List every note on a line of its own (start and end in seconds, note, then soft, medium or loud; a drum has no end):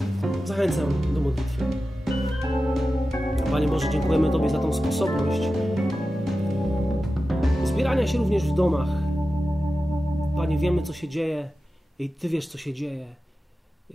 0.00 0.33 G2 medium
0.23 0.34 D3 medium
0.23 0.34 F#3 medium
0.23 0.34 C4 medium
0.23 0.34 F4 medium
0.34 0.68 F#2 medium
0.34 ride medium
0.68 1.02 D2 medium
0.68 1.21 D3 soft
0.68 1.21 F#3 soft
0.68 1.21 C4 medium
0.68 1.22 F4 medium
0.68 snare medium
0.68 hi-hat pedal medium
0.68 ride medium
0.90 snare soft
0.90 ride soft
1.03 1.37 C2 medium
1.03 ride medium
1.37 1.71 B1 medium
1.37 snare medium
1.37 hi-hat pedal soft
1.37 ride medium
1.59 1.72 G3 medium
1.59 1.72 C4 medium
1.59 1.72 C#4 medium
1.59 ride soft
1.72 1.93 A1 medium
1.72 ride medium
1.94 2.01 A1 soft
2.07 2.40 B1 medium
2.07 2.27 G3 medium
2.07 2.27 C4 soft
2.07 2.27 C#4 medium
2.07 snare medium
2.07 hi-hat pedal soft
2.07 ride medium
2.11 2.31 B4 medium
2.29 2.43 C5 medium
2.29 ride soft
2.41 2.75 C#2 medium
2.41 3.08 C4 medium
2.41 3.08 C#4 medium
2.41 2.95 A4 medium
2.41 ride medium
2.76 3.10 C2 medium
2.76 snare medium
2.76 hi-hat pedal medium
2.76 ride medium
3.11 3.44 A1 medium
3.11 3.77 C4 medium
3.11 3.77 C#4 medium
3.11 3.32 F#4 loud
3.11 ride medium
3.33 3.46 E4 medium
3.33 kick medium
3.46 3.79 B1 medium
3.46 3.66 G3 medium
3.46 3.66 C4 medium
3.46 3.66 C#4 medium
3.46 3.69 E4 medium
3.46 snare medium
3.46 hi-hat pedal soft
3.46 ride medium
3.67 3.80 F#4 medium
3.67 ride soft
3.80 4.14 C2 medium
3.80 4.46 G3 medium
3.80 4.03 C#4 medium
3.80 3.91 E4 medium
3.80 ride medium
4.02 4.37 C4 medium
4.02 4.47 C#4 medium
4.02 4.38 F#4 loud
4.02 kick medium
4.02 ride medium
4.14 4.48 C#2 medium
4.14 hi-hat pedal medium
4.38 5.03 A3 medium
4.38 5.03 C4 medium
4.38 4.69 F4 loud
4.49 4.83 D2 medium
4.49 ride medium
4.72 4.85 F#4 medium
4.84 5.18 F#2 medium
4.84 5.05 D4 medium
4.84 snare medium
4.84 hi-hat pedal soft
4.84 ride medium
5.05 5.74 F3 medium
5.05 5.74 A3 medium
5.05 5.52 D4 loud
5.05 ride soft
5.19 5.53 F2 medium
5.19 ride medium
5.42 snare soft
5.54 5.89 G2 medium
5.54 snare medium
5.54 hi-hat pedal medium
5.54 ride medium
5.76 5.89 G3 medium
5.76 5.90 C4 medium
5.76 5.90 C#4 medium
5.76 5.90 F#4 medium
5.76 ride soft
5.90 6.26 A2 medium
5.90 7.01 E3 medium
5.90 7.01 G3 medium
5.90 7.01 C#4 medium
5.90 ride medium
6.27 6.64 G2 medium
6.27 snare medium
6.27 hi-hat pedal medium
6.27 ride medium
6.50 ride soft
6.64 7.02 C2 medium
6.64 high tom soft
6.77 floor tom soft
6.91 high tom medium
7.03 7.42 C#2 medium
7.03 floor tom medium
7.03 hi-hat pedal medium
7.17 mid tom medium
7.30 7.36 D3 medium
7.30 7.43 F#3 medium
7.30 7.43 C4 medium
7.30 7.43 E4 medium
7.30 mid tom medium
7.37 10.75 D3 medium
7.43 10.78 D2 medium
7.43 10.85 F#3 medium
7.43 10.79 D4 medium
7.43 kick loud
7.43 snare loud
7.43 open hi-hat medium
7.55 10.93 C4 medium
7.62 11.01 E4 medium